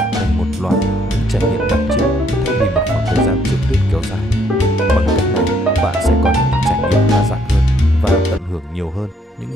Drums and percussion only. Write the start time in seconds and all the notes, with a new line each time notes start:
0.12 snare, ride
0.53 closed hi-hat
0.71 open hi-hat
0.82 ride
1.11 hi-hat pedal, ride
1.29 ride
1.40 ride
1.69 hi-hat pedal, ride
1.87 kick
1.99 ride
2.28 hi-hat pedal, ride
2.46 ride
2.86 hi-hat pedal, ride
3.04 snare
3.15 ride
3.45 snare, hi-hat pedal, ride
3.62 kick, ride
3.74 ride
3.91 kick
4.03 hi-hat pedal, ride
4.32 ride
4.60 hi-hat pedal, ride
4.78 ride
4.89 ride
5.07 snare
5.18 hi-hat pedal, ride
5.36 ride
5.47 ride
5.75 hi-hat pedal, ride
5.93 ride
6.34 hi-hat pedal, ride
6.51 kick
6.62 ride
6.91 hi-hat pedal, ride
7.09 snare, ride
7.49 hi-hat pedal, ride
7.68 ride
7.79 ride
8.07 hi-hat pedal, ride
8.25 ride